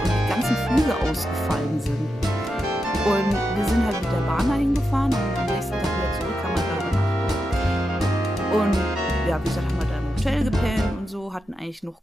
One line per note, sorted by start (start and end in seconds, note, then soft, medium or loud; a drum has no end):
0.00 1.12 D#3 medium
0.00 0.41 G#3 medium
0.00 1.12 A#3 medium
0.00 0.40 G#4 medium
0.04 0.27 G#1 medium
0.04 0.39 C3 medium
0.04 0.39 D#3 medium
0.04 0.38 G#3 medium
0.04 0.40 D#4 medium
0.04 0.40 C5 medium
0.04 0.41 G5 medium
0.04 snare medium
0.04 hi-hat pedal medium
0.04 ride medium
0.08 0.41 G#5 loud
0.29 snare medium
0.41 0.77 C2 loud
0.41 0.64 G3 medium
0.41 0.64 A#3 medium
0.41 1.13 D4 medium
0.41 0.65 D#4 medium
0.41 1.13 F4 medium
0.41 0.64 F4 medium
0.41 0.65 A#4 medium
0.41 0.65 D5 medium
0.41 0.65 F5 loud
0.41 ride medium
0.64 0.77 A3 medium
0.64 0.79 F4 medium
0.64 0.79 A#4 medium
0.64 0.78 D5 medium
0.64 0.79 A5 loud
0.77 1.00 D#2 loud
0.77 1.01 A#3 medium
0.77 1.01 D#4 medium
0.77 1.03 D#4 medium
0.77 1.01 G4 medium
0.77 1.02 A#4 medium
0.77 1.03 D5 medium
0.77 1.02 G5 loud
0.77 snare medium
0.77 hi-hat pedal medium
0.77 ride medium
1.01 1.08 G3 medium
1.01 1.08 A#3 medium
1.01 1.09 D#4 medium
1.01 1.08 F4 medium
1.01 1.10 A#4 medium
1.01 1.09 D5 medium
1.01 1.10 F5 loud
1.01 muted upright bass stroke soft
1.01 kick medium
1.14 1.49 F2 loud
1.14 1.86 D#3 medium
1.14 1.86 F3 medium
1.14 1.86 F#3 medium
1.14 4.72 A3 medium
1.14 1.70 A3 medium
1.14 1.71 C4 medium
1.14 1.70 D#4 medium
1.14 1.71 F#4 medium
1.14 1.71 A4 medium
1.14 1.71 D#5 medium
1.14 ride medium
1.49 1.85 A2 loud
1.49 snare medium
1.49 hi-hat pedal medium
1.49 ride medium
1.86 2.21 A#2 loud
1.86 3.14 A#2 medium
1.86 3.14 C3 medium
1.86 3.14 D4 loud
1.86 ride medium
2.22 2.44 G2 medium
2.22 2.46 C4 medium
2.22 2.46 E4 medium
2.22 2.46 F4 medium
2.22 2.46 A4 medium
2.22 2.46 E5 loud
2.22 snare medium
2.22 hi-hat pedal medium
2.22 ride medium
2.45 2.60 A3 medium
2.45 2.59 D4 medium
2.45 2.60 D4 medium
2.45 2.60 F4 medium
2.45 2.59 A4 medium
2.45 2.60 C5 medium
2.45 2.60 F5 medium
2.45 muted upright bass stroke soft
2.45 ride medium
2.58 2.80 F2 medium
2.58 2.82 G4 loud
2.58 2.82 C5 medium
2.58 ride medium
2.62 2.82 E4 medium
2.62 2.82 A4 medium
2.62 2.83 G5 loud
2.82 2.95 D3 medium
2.82 2.95 F3 loud
2.82 2.95 A3 medium
2.82 2.95 F4 medium
2.82 2.95 C5 medium
2.82 2.95 D5 medium
2.82 2.95 A5 loud
2.82 muted upright bass stroke soft
2.82 ride medium
2.93 3.29 D2 medium
2.93 3.29 D3 medium
2.93 3.29 F3 loud
2.93 3.29 A3 medium
2.93 3.30 F4 loud
2.93 3.30 D5 loud
2.93 snare medium
2.93 hi-hat pedal medium
2.93 ride medium
2.98 3.30 C5 loud
2.98 3.30 A5 loud
3.30 3.65 A1 medium
3.30 4.74 C#3 medium
3.30 4.74 B3 medium
3.30 3.54 D#4 medium
3.30 3.54 F#4 medium
3.30 4.74 G4 medium
3.30 3.54 B4 medium
3.30 ride medium
3.34 3.54 G4 loud
3.34 3.54 F#5 loud
3.56 3.68 C#4 medium
3.56 3.68 E4 medium
3.56 3.68 G4 medium
3.56 3.68 B4 medium
3.56 3.68 C#5 medium
3.56 3.68 G5 loud
3.66 3.89 C#2 medium
3.66 3.91 D#4 medium
3.66 3.91 F#4 medium
3.66 3.92 G4 medium
3.66 3.92 B4 medium
3.66 3.92 F#5 loud
3.66 snare medium
3.66 hi-hat pedal medium
3.66 ride medium
3.90 3.96 C#4 medium
3.90 3.96 E4 medium
3.90 3.98 E4 medium
3.90 3.96 G4 medium
3.90 3.98 B4 medium
3.90 3.98 C#5 medium
3.90 3.98 G5 medium
3.90 muted upright bass stroke soft
3.90 ride medium
4.01 4.38 B1 medium
4.01 4.58 G3 medium
4.01 4.58 C#4 medium
4.01 4.59 C#4 medium
4.01 4.58 E4 medium
4.01 4.59 G4 medium
4.01 4.59 B4 medium
4.01 4.59 E5 medium
4.01 ride medium
4.38 4.73 A1 loud
4.38 snare medium
4.38 hi-hat pedal medium
4.38 ride medium
4.74 5.10 G#1 medium
4.74 7.62 C3 medium
4.74 6.19 G#3 medium
4.74 10.35 A#3 medium
4.74 6.19 F4 medium
4.74 ride medium
5.11 5.46 A#1 medium
5.11 5.33 F3 medium
5.11 5.33 C4 medium
5.11 5.34 C4 medium
5.11 5.33 D#4 medium
5.11 5.34 F4 medium
5.11 5.34 A#4 medium
5.11 5.34 D#5 medium
5.11 snare medium
5.11 hi-hat pedal medium
5.11 ride medium
5.34 5.40 F3 medium
5.34 5.40 C4 medium
5.34 5.42 D#4 medium
5.34 5.40 F4 medium
5.34 5.42 A#4 medium
5.34 5.42 C5 medium
5.34 5.42 F5 medium
5.34 ride medium
5.47 5.83 C2 medium
5.47 5.59 D#4 medium
5.47 5.58 G4 medium
5.47 5.59 G#4 medium
5.47 5.59 C5 medium
5.47 5.59 G5 loud
5.47 ride medium
5.70 5.80 D#3 medium
5.70 5.80 F3 medium
5.70 5.80 G#3 medium
5.70 5.83 F4 medium
5.70 5.83 C5 medium
5.70 5.83 D#5 medium
5.70 5.83 G#5 medium
5.81 5.96 D#2 medium
5.81 6.16 D#3 medium
5.81 6.16 F3 medium
5.81 6.16 G#3 medium
5.81 6.18 F4 medium
5.81 6.17 C5 medium
5.81 6.17 D#5 medium
5.81 6.18 G#5 medium
5.81 snare medium
5.81 hi-hat pedal medium
5.81 ride medium
5.96 6.08 C2 medium
6.08 6.19 G#1 medium
6.19 6.55 E2 medium
6.19 6.43 G3 medium
6.19 7.64 G3 medium
6.19 6.43 A#3 medium
6.19 6.45 C4 medium
6.19 6.43 E4 medium
6.19 7.64 E4 medium
6.19 6.44 G4 medium
6.19 6.43 A#4 medium
6.19 6.44 E5 loud
6.19 ride medium
6.43 6.55 G#3 medium
6.43 6.55 F4 medium
6.43 6.54 A#4 medium
6.43 6.55 C#5 medium
6.43 6.55 G#5 medium
6.54 6.91 F2 medium
6.54 6.79 A#3 medium
6.54 6.79 E4 medium
6.54 6.79 G4 medium
6.54 6.77 A#4 medium
6.54 6.80 C5 medium
6.54 6.79 G5 loud
6.54 snare medium
6.54 hi-hat pedal medium
6.54 ride medium
6.78 6.92 C#4 medium
6.78 6.91 F4 medium
6.78 6.90 G4 medium
6.78 6.90 A#4 medium
6.78 6.92 F5 medium
6.78 ride medium
6.90 7.27 G2 medium
6.90 7.51 G3 medium
6.90 7.51 A#3 medium
6.90 7.51 C4 medium
6.90 7.51 E4 medium
6.90 7.51 G4 medium
6.90 7.52 A#4 medium
6.90 7.51 E5 medium
6.90 ride medium
7.28 7.63 E2 loud
7.28 snare medium
7.28 hi-hat pedal medium
7.28 ride medium
7.51 7.86 G#3 medium
7.51 7.86 C4 medium
7.51 7.87 D#4 medium
7.51 7.86 F4 medium
7.51 7.87 G#4 medium
7.51 7.87 C5 loud
7.51 7.87 F5 loud
7.51 kick loud
7.51 crash loud
7.64 7.99 F2 loud
7.64 9.07 D#3 medium
7.64 9.07 F3 medium
7.64 9.07 F4 medium
7.87 7.99 G#3 medium
7.87 7.99 C4 medium
7.87 7.99 D#4 medium
7.87 7.99 F4 medium
7.87 7.99 G#4 medium
7.87 8.00 C5 medium
7.87 8.00 F5 medium
8.00 8.35 G2 loud
8.00 8.34 A#3 medium
8.00 8.34 C4 medium
8.00 8.34 D#4 medium
8.00 8.34 G4 medium
8.00 8.34 G#4 medium
8.00 8.34 D#5 loud
8.00 snare medium
8.00 hi-hat pedal medium
8.00 ride medium
8.25 ride medium
8.36 8.71 F2 medium
8.36 8.70 G#3 medium
8.36 8.70 C4 medium
8.36 8.71 C4 medium
8.36 8.70 D#4 medium
8.36 8.71 G4 medium
8.36 8.71 G#4 medium
8.36 8.71 D#5 medium
8.36 ride medium
8.71 9.08 D#2 loud
8.71 8.96 G#3 medium
8.71 8.96 C4 medium
8.71 8.97 D#4 medium
8.71 8.96 F4 medium
8.71 8.97 G#4 loud
8.71 8.97 C5 medium
8.71 8.97 F5 loud
8.71 snare medium
8.71 hi-hat pedal medium
8.71 ride medium
8.95 9.29 C#3 medium
8.95 9.30 E3 medium
8.95 9.29 A#3 medium
8.95 9.30 F#4 loud
8.95 9.30 C#5 loud
8.95 9.30 E5 medium
8.95 9.30 A#5 loud
9.08 9.44 C#2 loud
9.08 10.35 E3 medium
9.08 10.35 C#4 medium
9.08 10.35 F#4 medium
9.08 ride medium
9.45 9.80 C2 loud
9.45 snare medium
9.45 hi-hat pedal medium
9.45 ride medium
9.69 ride medium
9.81 10.16 A#1 medium
9.81 ride medium
10.16 10.52 F#1 loud
10.16 hi-hat pedal medium
10.16 high tom medium
10.29 high tom medium
10.41 high tom loud
10.51 10.66 F1 loud
10.51 10.66 F2 medium
10.51 10.66 C3 medium
10.51 10.65 D#3 medium
10.51 10.75 F3 medium
10.51 10.74 A3 medium
10.51 10.66 A3 medium
10.51 10.75 D#4 medium
10.51 10.67 D#4 medium
10.51 10.75 F#4 medium
10.51 10.67 A4 medium
10.51 10.67 C5 medium
10.51 10.67 F5 medium
10.51 kick loud
10.51 snare medium
10.76 10.88 F1 loud
10.76 10.88 F2 medium
10.76 10.88 C3 medium
10.76 10.88 D#3 medium
10.76 10.88 A3 medium
10.76 10.89 D#4 medium
10.76 10.89 A4 medium
10.76 10.89 C5 medium
10.76 10.89 F5 medium
10.76 kick medium
10.76 snare medium
10.76 crash medium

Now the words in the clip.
und die ganzen Flüge ausgefallen sind. Und wir sind halt mit der Bahn dahin gefahren und am nächsten Tag wieder zurück, haben halt da übernachtet. Und ja, wie gesagt, haben halt da im Hotel gepennt und so, hatten eigentlich noch